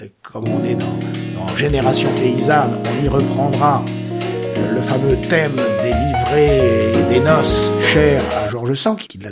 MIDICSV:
0, 0, Header, 1, 4, 480
1, 0, Start_track
1, 0, Key_signature, -6, "minor"
1, 0, Tempo, 341103
1, 643, Time_signature, 4, 2, 24, 8
1, 11963, End_track
2, 0, Start_track
2, 0, Title_t, "Grand piano"
2, 0, Program_c, 0, 0
2, 587, Note_on_c, 0, 46, 42
2, 639, Note_on_c, 0, 51, 38
2, 691, Note_on_c, 0, 54, 43
2, 743, Note_on_c, 0, 61, 46
2, 2520, Note_off_c, 0, 46, 0
2, 2541, Note_on_c, 0, 46, 50
2, 2564, Note_off_c, 0, 51, 0
2, 2566, Note_on_c, 0, 53, 44
2, 2589, Note_on_c, 0, 56, 45
2, 2590, Note_off_c, 0, 54, 0
2, 2613, Note_on_c, 0, 63, 56
2, 2616, Note_off_c, 0, 61, 0
2, 3333, Note_off_c, 0, 56, 0
2, 3354, Note_on_c, 0, 56, 34
2, 3376, Note_on_c, 0, 58, 33
2, 3397, Note_on_c, 0, 65, 38
2, 4435, Note_off_c, 0, 46, 0
2, 4456, Note_on_c, 0, 46, 47
2, 4481, Note_off_c, 0, 56, 0
2, 4481, Note_on_c, 0, 54, 41
2, 4488, Note_off_c, 0, 53, 0
2, 4492, Note_off_c, 0, 58, 0
2, 4501, Note_on_c, 0, 61, 42
2, 4503, Note_off_c, 0, 63, 0
2, 4503, Note_off_c, 0, 65, 0
2, 4524, Note_on_c, 0, 63, 51
2, 5777, Note_on_c, 0, 65, 39
2, 5949, Note_on_c, 0, 66, 42
2, 6014, Note_off_c, 0, 65, 0
2, 6096, Note_on_c, 0, 70, 41
2, 6217, Note_off_c, 0, 66, 0
2, 6254, Note_on_c, 0, 73, 45
2, 6334, Note_off_c, 0, 70, 0
2, 6388, Note_off_c, 0, 46, 0
2, 6402, Note_off_c, 0, 63, 0
2, 6404, Note_off_c, 0, 54, 0
2, 6410, Note_on_c, 0, 46, 40
2, 6414, Note_off_c, 0, 61, 0
2, 6416, Note_on_c, 0, 53, 37
2, 6424, Note_on_c, 0, 56, 38
2, 6424, Note_on_c, 0, 63, 47
2, 6493, Note_off_c, 0, 73, 0
2, 7848, Note_on_c, 0, 73, 65
2, 8125, Note_off_c, 0, 73, 0
2, 8139, Note_on_c, 0, 75, 64
2, 8310, Note_off_c, 0, 75, 0
2, 8321, Note_on_c, 0, 77, 78
2, 8328, Note_off_c, 0, 46, 0
2, 8331, Note_off_c, 0, 53, 0
2, 8335, Note_off_c, 0, 56, 0
2, 8335, Note_off_c, 0, 63, 0
2, 8632, Note_off_c, 0, 77, 0
2, 8637, Note_on_c, 0, 78, 89
2, 9078, Note_off_c, 0, 78, 0
2, 9119, Note_on_c, 0, 75, 69
2, 9281, Note_off_c, 0, 75, 0
2, 9281, Note_on_c, 0, 73, 74
2, 9770, Note_on_c, 0, 54, 63
2, 9771, Note_on_c, 0, 53, 68
2, 9772, Note_on_c, 0, 58, 60
2, 9784, Note_on_c, 0, 61, 81
2, 10007, Note_off_c, 0, 73, 0
2, 10037, Note_off_c, 0, 53, 0
2, 10037, Note_off_c, 0, 54, 0
2, 10038, Note_off_c, 0, 58, 0
2, 10044, Note_off_c, 0, 61, 0
2, 10070, Note_on_c, 0, 70, 88
2, 10254, Note_on_c, 0, 54, 53
2, 10265, Note_on_c, 0, 56, 48
2, 10269, Note_on_c, 0, 59, 50
2, 10271, Note_on_c, 0, 63, 58
2, 10423, Note_on_c, 0, 66, 53
2, 10435, Note_off_c, 0, 70, 0
2, 10545, Note_off_c, 0, 66, 0
2, 10550, Note_on_c, 0, 68, 73
2, 10993, Note_off_c, 0, 68, 0
2, 11016, Note_on_c, 0, 71, 68
2, 11580, Note_off_c, 0, 54, 0
2, 11586, Note_off_c, 0, 56, 0
2, 11588, Note_off_c, 0, 59, 0
2, 11589, Note_off_c, 0, 63, 0
2, 11695, Note_on_c, 0, 75, 67
2, 11701, Note_off_c, 0, 71, 0
2, 11963, Note_off_c, 0, 75, 0
2, 11963, End_track
3, 0, Start_track
3, 0, Title_t, "Upright bass"
3, 0, Program_c, 1, 32
3, 8322, Note_on_c, 1, 39, 71
3, 9236, Note_off_c, 1, 39, 0
3, 9282, Note_on_c, 1, 42, 76
3, 10195, Note_off_c, 1, 42, 0
3, 10242, Note_on_c, 1, 44, 70
3, 11155, Note_off_c, 1, 44, 0
3, 11207, Note_on_c, 1, 39, 74
3, 11963, Note_off_c, 1, 39, 0
3, 11963, End_track
4, 0, Start_track
4, 0, Title_t, "Drums"
4, 641, Note_on_c, 9, 51, 43
4, 782, Note_off_c, 9, 51, 0
4, 1123, Note_on_c, 9, 44, 40
4, 1123, Note_on_c, 9, 51, 43
4, 1263, Note_off_c, 9, 44, 0
4, 1263, Note_off_c, 9, 51, 0
4, 1417, Note_on_c, 9, 51, 32
4, 1557, Note_off_c, 9, 51, 0
4, 1602, Note_on_c, 9, 51, 47
4, 1743, Note_off_c, 9, 51, 0
4, 2078, Note_on_c, 9, 44, 52
4, 2078, Note_on_c, 9, 51, 44
4, 2083, Note_on_c, 9, 37, 52
4, 2219, Note_off_c, 9, 44, 0
4, 2219, Note_off_c, 9, 51, 0
4, 2223, Note_off_c, 9, 37, 0
4, 2381, Note_on_c, 9, 36, 43
4, 2381, Note_on_c, 9, 51, 32
4, 2521, Note_off_c, 9, 51, 0
4, 2522, Note_off_c, 9, 36, 0
4, 2559, Note_on_c, 9, 51, 47
4, 2699, Note_off_c, 9, 51, 0
4, 2864, Note_on_c, 9, 38, 42
4, 3005, Note_off_c, 9, 38, 0
4, 3043, Note_on_c, 9, 44, 42
4, 3043, Note_on_c, 9, 51, 47
4, 3184, Note_off_c, 9, 44, 0
4, 3184, Note_off_c, 9, 51, 0
4, 3349, Note_on_c, 9, 51, 32
4, 3489, Note_off_c, 9, 51, 0
4, 3523, Note_on_c, 9, 51, 49
4, 3664, Note_off_c, 9, 51, 0
4, 4001, Note_on_c, 9, 44, 48
4, 4001, Note_on_c, 9, 51, 53
4, 4005, Note_on_c, 9, 37, 52
4, 4005, Note_on_c, 9, 38, 32
4, 4142, Note_off_c, 9, 44, 0
4, 4142, Note_off_c, 9, 51, 0
4, 4146, Note_off_c, 9, 37, 0
4, 4146, Note_off_c, 9, 38, 0
4, 4303, Note_on_c, 9, 36, 40
4, 4444, Note_off_c, 9, 36, 0
4, 4491, Note_on_c, 9, 51, 44
4, 4632, Note_off_c, 9, 51, 0
4, 4966, Note_on_c, 9, 44, 46
4, 4966, Note_on_c, 9, 51, 44
4, 5107, Note_off_c, 9, 44, 0
4, 5107, Note_off_c, 9, 51, 0
4, 5439, Note_on_c, 9, 51, 47
4, 5580, Note_off_c, 9, 51, 0
4, 5919, Note_on_c, 9, 44, 51
4, 5919, Note_on_c, 9, 51, 54
4, 5924, Note_on_c, 9, 37, 50
4, 6060, Note_off_c, 9, 44, 0
4, 6060, Note_off_c, 9, 51, 0
4, 6064, Note_off_c, 9, 37, 0
4, 6225, Note_on_c, 9, 51, 31
4, 6366, Note_off_c, 9, 51, 0
4, 6402, Note_on_c, 9, 51, 47
4, 6543, Note_off_c, 9, 51, 0
4, 6884, Note_on_c, 9, 44, 41
4, 6884, Note_on_c, 9, 51, 49
4, 7024, Note_off_c, 9, 44, 0
4, 7024, Note_off_c, 9, 51, 0
4, 7175, Note_on_c, 9, 51, 34
4, 7180, Note_on_c, 9, 36, 37
4, 7315, Note_off_c, 9, 51, 0
4, 7321, Note_off_c, 9, 36, 0
4, 7359, Note_on_c, 9, 51, 46
4, 7499, Note_off_c, 9, 51, 0
4, 7658, Note_on_c, 9, 51, 37
4, 7798, Note_off_c, 9, 51, 0
4, 7843, Note_on_c, 9, 44, 53
4, 7843, Note_on_c, 9, 51, 56
4, 7847, Note_on_c, 9, 37, 54
4, 7983, Note_off_c, 9, 44, 0
4, 7983, Note_off_c, 9, 51, 0
4, 7988, Note_off_c, 9, 37, 0
4, 8142, Note_on_c, 9, 51, 34
4, 8282, Note_off_c, 9, 51, 0
4, 8325, Note_on_c, 9, 51, 50
4, 8466, Note_off_c, 9, 51, 0
4, 8800, Note_on_c, 9, 44, 48
4, 8800, Note_on_c, 9, 51, 56
4, 8805, Note_on_c, 9, 38, 32
4, 8941, Note_off_c, 9, 44, 0
4, 8941, Note_off_c, 9, 51, 0
4, 8945, Note_off_c, 9, 38, 0
4, 9104, Note_on_c, 9, 36, 47
4, 9107, Note_on_c, 9, 51, 59
4, 9244, Note_off_c, 9, 36, 0
4, 9247, Note_off_c, 9, 51, 0
4, 9578, Note_on_c, 9, 51, 43
4, 9719, Note_off_c, 9, 51, 0
4, 9758, Note_on_c, 9, 44, 59
4, 9758, Note_on_c, 9, 51, 61
4, 9762, Note_on_c, 9, 37, 55
4, 9898, Note_off_c, 9, 44, 0
4, 9898, Note_off_c, 9, 51, 0
4, 9902, Note_off_c, 9, 37, 0
4, 10053, Note_on_c, 9, 51, 36
4, 10194, Note_off_c, 9, 51, 0
4, 10236, Note_on_c, 9, 51, 49
4, 10241, Note_on_c, 9, 38, 32
4, 10377, Note_off_c, 9, 51, 0
4, 10381, Note_off_c, 9, 38, 0
4, 10542, Note_on_c, 9, 36, 49
4, 10683, Note_off_c, 9, 36, 0
4, 10725, Note_on_c, 9, 44, 46
4, 10725, Note_on_c, 9, 51, 60
4, 10866, Note_off_c, 9, 44, 0
4, 10866, Note_off_c, 9, 51, 0
4, 11028, Note_on_c, 9, 51, 60
4, 11032, Note_on_c, 9, 38, 67
4, 11168, Note_off_c, 9, 51, 0
4, 11173, Note_off_c, 9, 38, 0
4, 11511, Note_on_c, 9, 38, 44
4, 11652, Note_off_c, 9, 38, 0
4, 11686, Note_on_c, 9, 44, 50
4, 11686, Note_on_c, 9, 51, 57
4, 11690, Note_on_c, 9, 37, 60
4, 11827, Note_off_c, 9, 44, 0
4, 11827, Note_off_c, 9, 51, 0
4, 11831, Note_off_c, 9, 37, 0
4, 11963, End_track
0, 0, End_of_file